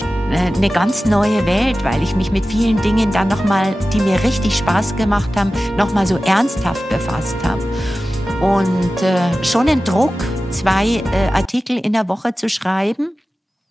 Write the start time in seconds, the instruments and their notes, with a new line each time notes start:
0.00 upright bass G1, ambient pad D3 G3 A#3 F4 A5, tine electric piano A#3 D4 F4 G4, grand piano A#4, kick, shaker
0.04 tine electric piano A5
0.37 shaker
0.54 upright bass G1, open hi-hat, shaker
0.70 grand piano D5, shaker
0.89 open hi-hat
1.05 upright bass G1, shaker
1.23 grand piano C5, open hi-hat, shaker
1.39 upright bass G1, cross-stick, shaker
1.57 open hi-hat
1.74 grand piano A#4, shaker
1.90 upright bass G1, tine electric piano A#3 D4 F4 G4, open hi-hat, shaker
1.95 tine electric piano A5
2.09 shaker
2.27 kick
2.43 upright bass F1, shaker
2.61 open hi-hat, shaker
2.75 upright bass G1, tine electric piano A#3 D4 F4 G4, grand piano A#4, kick, shaker
2.80 tine electric piano A5
3.12 shaker
3.30 upright bass G1, open hi-hat, shaker
3.39 grand piano D#5
3.47 grand piano D5, shaker
3.64 open hi-hat
3.80 upright bass G1, shaker
3.99 grand piano C5, open hi-hat, shaker
4.15 upright bass G1, cross-stick, shaker
4.34 open hi-hat
4.44 grand piano C5
4.51 grand piano A#4, shaker
4.68 upright bass G1, tine electric piano A#3 D4 F4 G4 A5, open hi-hat, shaker
4.85 shaker
5.03 kick
5.19 upright bass A#1, ambient pad C#3 G#3 A#4, kick, shaker
5.37 open hi-hat, shaker
5.51 upright bass A#1, tine electric piano A#3 C#4 F4 G#4, kick, shaker
5.55 grand piano A#4, tine electric piano A#4
5.89 shaker
6.05 upright bass A#1, open hi-hat, shaker
6.23 grand piano C#5, shaker
6.41 open hi-hat
6.56 upright bass A#1, shaker
6.75 grand piano C5, open hi-hat, shaker
6.90 upright bass A#1, cross-stick, shaker
7.09 open hi-hat
7.25 grand piano A#4, shaker
7.43 upright bass A#1, tine electric piano C4 C#4 F4 G#4, open hi-hat, shaker
7.47 tine electric piano A#4
7.60 shaker
7.79 kick
7.95 upright bass G#1, shaker
8.13 open hi-hat, shaker
8.27 upright bass A#1, tine electric piano A#3 C#4 F4 G#4, grand piano A#4, kick, shaker
8.31 tine electric piano A#4
8.65 shaker
8.82 upright bass A#1, open hi-hat, shaker
8.97 grand piano C#5, shaker
9.17 open hi-hat
9.32 upright bass A#1, grand piano C5, shaker
9.51 open hi-hat, shaker
9.67 upright bass F2, cross-stick, shaker
9.85 open hi-hat
10.02 shaker
10.18 upright bass A#1, tine electric piano C4 C#4 F4 G#4, open hi-hat, shaker
10.22 tine electric piano A#4
10.36 shaker
10.54 kick
10.70 upright bass F2, kick, shaker
10.89 open hi-hat, shaker
11.03 upright bass G1, ambient pad D3 G3 A5, tine electric piano A#3 D4 F4 G4, grand piano A#4, synth texture F6, kick, shaker
11.07 tine electric piano A5
11.22 high conga
11.40 shaker